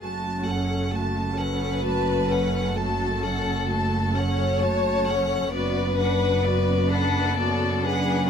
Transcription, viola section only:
0.00 0.42 A3 soft
0.00 0.42 F#4 soft
0.45 0.92 C#4 soft
0.45 0.92 A4 soft
0.92 1.38 A3 soft
0.92 1.39 F#4 soft
1.38 1.84 C#4 soft
1.38 1.84 A4 soft
1.84 2.27 A3 soft
1.84 2.27 F#4 soft
2.29 2.76 C#4 soft
2.29 2.76 A4 soft
2.76 3.22 A3 soft
2.76 3.23 F#4 soft
3.23 3.69 C#4 soft
3.23 3.69 A4 soft
3.69 4.12 A3 soft
3.69 4.12 F#4 soft
4.15 4.61 C#4 soft
4.15 4.61 A4 soft
4.62 5.08 A3 soft
4.62 5.08 F#4 soft
5.08 5.54 C#4 soft
5.08 5.54 A4 soft
5.53 5.96 B3 soft
5.53 5.96 F#4 soft
6.00 6.46 D4 soft
6.00 6.46 B4 soft
6.46 6.92 B3 soft
6.46 6.92 F#4 soft
6.90 7.37 D4 soft
6.90 7.37 B4 soft
7.37 7.80 B3 soft
7.37 7.80 F#4 soft
7.83 8.29 D4 soft
7.83 8.29 B4 soft

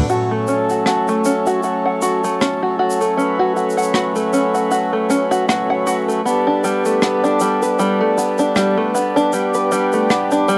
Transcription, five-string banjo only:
0.10 0.29 F#4 medium
0.31 0.47 A3 medium
0.48 0.68 C#4 medium
0.70 0.85 F#4 medium
0.87 1.06 F#4 medium
1.09 1.25 A3 medium
1.25 1.45 C#4 medium
1.47 1.62 F#4 medium
1.64 1.83 F#4 medium
1.85 2.01 F#5 medium
2.02 2.22 F#4 medium
2.24 2.39 A3 medium
2.41 2.60 C#4 medium
2.63 2.78 F#4 medium
2.79 2.98 F#4 medium
3.01 3.17 A3 medium
3.17 3.37 C#4 medium
3.39 3.54 F#4 medium
3.56 3.76 F#4 medium
3.77 3.93 F#5 medium
3.95 4.14 F#4 medium
4.16 4.31 A3 medium
4.33 4.52 C#4 medium
4.54 4.70 F#4 medium
4.71 4.91 F#4 medium
4.93 5.09 A3 medium
5.10 5.29 C#4 medium
5.31 5.46 F#4 medium
5.48 5.68 F#4 medium
5.70 5.85 F#5 medium
5.87 6.06 F#4 medium
6.08 6.24 A3 medium
6.25 6.45 B3 medium
6.47 6.62 D4 medium
6.64 6.83 G3 medium
6.86 7.01 A3 medium
7.03 7.22 B3 medium
7.24 7.39 D4 medium
7.41 7.60 G3 medium
7.63 7.78 B4 medium
7.79 7.99 G3 medium
8.01 8.16 A3 medium
8.18 8.37 B3 medium
8.39 8.54 D4 medium
8.56 8.75 G3 medium
8.78 8.94 A3 medium
8.94 9.14 B3 medium
9.16 9.31 D4 medium
9.33 9.52 G3 medium
9.54 9.70 B4 medium
9.72 9.91 G3 medium
9.93 10.08 A3 medium
10.10 10.29 B3 medium
10.32 10.47 D4 medium
10.48 10.57 G3 medium

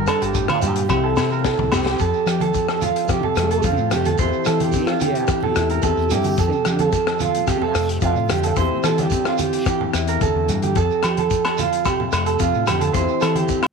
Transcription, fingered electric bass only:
0.22 0.46 G1 medium
0.62 0.87 G2 medium
0.90 1.14 C2 loud
1.17 1.53 C3 medium
1.58 1.95 C2 medium
2.00 2.12 F2 medium
2.26 2.51 F3 medium
3.37 3.61 F2 medium
3.64 3.76 F2 medium
3.78 3.90 A2 medium
3.92 4.16 F2 medium
4.19 4.31 E2 medium
4.47 4.71 E3 medium
5.56 5.80 E2 medium
5.83 5.96 E2 medium
5.97 6.09 E2 medium
6.11 6.35 G2 medium
6.38 6.50 F2 medium
6.66 6.90 F3 medium
7.75 7.99 F2 loud
8.02 8.15 F2 medium
8.16 8.28 A2 medium
8.29 8.53 F2 medium
8.57 8.69 E2 medium
8.84 9.08 E3 medium
9.94 10.18 E2 medium
10.21 10.34 E2 medium
10.35 10.47 E2 medium
10.49 10.73 G2 medium
10.76 10.88 F2 medium
11.04 11.28 F3 medium
12.13 12.37 F2 medium
12.40 12.52 F2 medium
12.55 12.66 A2 medium
12.68 12.92 F2 medium
12.95 13.07 E2 medium
13.22 13.46 E3 medium

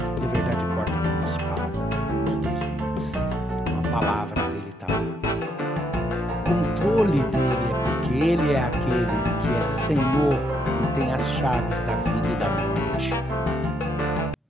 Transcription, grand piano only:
0.00 0.28 F3 medium
0.00 0.29 F4 medium
0.00 0.29 A4 medium
0.34 0.49 D3 medium
0.34 0.49 D4 medium
0.34 0.49 D5 medium
0.52 0.66 F3 medium
0.52 0.67 F4 medium
0.52 0.67 A4 medium
0.69 0.98 F3 medium
0.69 0.98 F4 medium
0.69 0.99 A4 medium
1.04 1.19 D3 medium
1.04 1.19 D4 medium
1.04 1.19 D5 medium
1.23 1.51 D3 medium
1.23 1.51 D4 medium
1.23 1.51 D5 medium
1.57 1.86 G3 medium
1.57 1.86 G4 medium
1.57 1.86 B4 medium
1.91 2.06 C#3 medium
1.91 2.06 C#4 medium
1.91 2.06 C#5 medium
2.09 2.38 E3 medium
2.09 2.38 E4 medium
2.09 2.38 G4 medium
2.45 2.73 F3 medium
2.45 2.74 F4 medium
2.45 2.74 F5 medium
2.80 3.08 A3 medium
2.80 3.08 A4 medium
2.80 3.09 C5 medium
3.15 3.29 D#3 medium
3.15 3.29 D#4 medium
3.15 3.29 D#5 medium
3.32 3.46 F#3 medium
3.32 3.46 F#4 medium
3.32 3.46 A4 medium
3.49 3.78 F#3 medium
3.49 3.78 F#4 medium
3.49 3.78 A4 medium
3.84 3.99 D3 medium
3.84 3.98 D4 medium
3.84 3.99 D5 medium
4.02 4.13 D4 loud
4.02 4.13 E4 medium
4.02 4.13 G4 medium
4.37 4.48 D4 loud
4.37 4.48 E4 loud
4.37 4.48 G4 medium
4.90 5.01 E4 loud
4.90 5.01 G4 loud
4.90 5.01 A4 loud
5.24 5.35 E4 loud
5.24 5.35 G4 loud
5.24 5.35 A4 medium
5.59 5.88 D3 medium
5.59 5.88 D4 medium
5.59 5.88 D5 medium
5.94 6.23 F3 medium
5.94 6.23 F4 medium
5.94 6.23 F5 medium
6.29 6.43 A#3 medium
6.29 6.43 A#4 medium
6.29 6.44 A#5 medium
6.46 6.74 D4 medium
6.46 6.74 D5 medium
6.46 6.75 D6 medium
6.81 6.95 C#3 medium
6.81 6.95 C#4 medium
6.81 6.96 C#5 medium
6.99 7.27 G3 medium
6.99 7.27 G4 medium
6.99 7.28 G5 medium
7.33 7.48 E3 medium
7.33 7.48 E4 medium
7.33 7.48 E5 medium
7.51 7.65 G3 medium
7.51 7.66 G4 medium
7.51 7.66 G5 medium
7.68 7.97 C4 medium
7.68 7.97 C5 medium
7.68 7.97 C6 medium
8.03 8.32 F3 medium
8.03 8.32 F4 medium
8.03 8.32 F5 medium
8.38 8.67 D3 medium
8.38 8.67 D4 medium
8.38 8.67 D5 medium
8.73 9.02 F3 medium
8.73 9.02 F4 medium
8.73 9.02 F5 medium
9.08 9.23 A#3 medium
9.08 9.23 A#4 medium
9.08 9.23 A#5 medium
9.26 9.55 D4 medium
9.26 9.55 D5 medium
9.26 9.55 D6 medium
9.61 9.75 C#3 medium
9.61 9.76 C#4 medium
9.61 9.76 C#5 medium
9.78 10.07 G3 medium
9.78 10.07 G4 medium
9.78 10.07 G5 medium
10.13 10.27 E3 medium
10.13 10.28 E4 medium
10.13 10.28 E5 medium
10.31 10.45 G3 medium
10.31 10.46 G4 medium
10.31 10.46 G5 medium
10.49 10.77 C4 medium
10.49 10.78 C5 medium
10.49 10.78 C6 medium
10.83 11.12 F3 medium
10.83 11.12 F4 medium
10.83 11.12 F5 medium
11.19 11.47 D3 medium
11.19 11.47 D4 medium
11.19 11.48 D5 medium
11.54 11.83 F3 medium
11.54 11.82 F4 medium
11.54 11.83 F5 medium
11.89 12.03 A#3 medium
11.89 12.03 A#4 medium
11.89 12.03 A#5 medium
12.07 12.35 D4 medium
12.07 12.35 D5 medium
12.07 12.35 D6 medium
12.42 12.56 C#3 medium
12.42 12.56 C#4 medium
12.42 12.56 C#5 medium
12.59 12.87 G3 medium
12.59 12.88 G4 medium
12.59 12.88 G5 medium
12.94 13.08 E3 medium
12.94 13.09 E4 medium
12.94 13.09 E5 medium
13.11 13.26 G3 medium
13.11 13.26 G4 medium
13.11 13.26 G5 medium
13.29 13.58 C4 medium
13.29 13.58 C5 medium
13.29 13.58 C6 medium
13.64 13.93 F3 medium
13.64 13.93 F4 medium
13.64 13.93 F5 medium
13.99 14.28 D3 medium
13.99 14.28 D4 medium
13.99 14.28 D5 medium

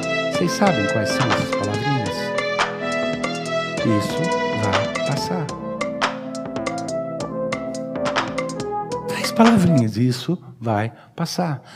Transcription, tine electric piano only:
0.00 0.02 C3 loud
0.00 1.10 C3 loud
0.00 0.24 E3 medium
0.00 0.46 A3 medium
0.00 0.67 C4 medium
0.00 0.24 C5 loud
0.24 1.31 E3 medium
0.46 1.53 A3 medium
0.67 1.08 C4 medium
0.88 1.74 C5 loud
1.09 1.74 C4 medium
1.53 1.74 E3 medium
1.74 2.81 B2 loud
1.95 3.03 E3 medium
2.17 3.24 G#3 medium
2.60 3.67 B4 loud
2.82 3.89 B3 medium
3.24 3.66 E3 medium
3.45 4.52 B2 loud
3.67 4.74 E3 medium
3.88 4.95 G#3 loud
4.09 4.52 B3 loud
4.32 5.17 B4 loud
4.53 5.17 B3 medium
4.95 5.17 E3 medium
5.17 6.24 C3 medium
5.38 6.45 E3 medium
5.60 6.67 A3 medium
5.82 6.23 C4 medium
6.02 7.10 C5 loud
6.24 7.31 C4 medium
6.67 7.08 E3 medium
6.88 7.95 C3 loud
7.09 8.17 E3 medium
7.31 8.38 A3 medium
7.52 7.94 C4 medium
7.74 8.60 C5 loud
7.95 8.60 C4 medium
8.38 8.60 E3 medium
8.60 9.67 B2 medium
8.81 9.81 E3 medium
9.03 9.81 G#3 medium
9.24 9.66 B3 medium
9.46 9.81 B4 loud
9.67 9.81 B3 medium

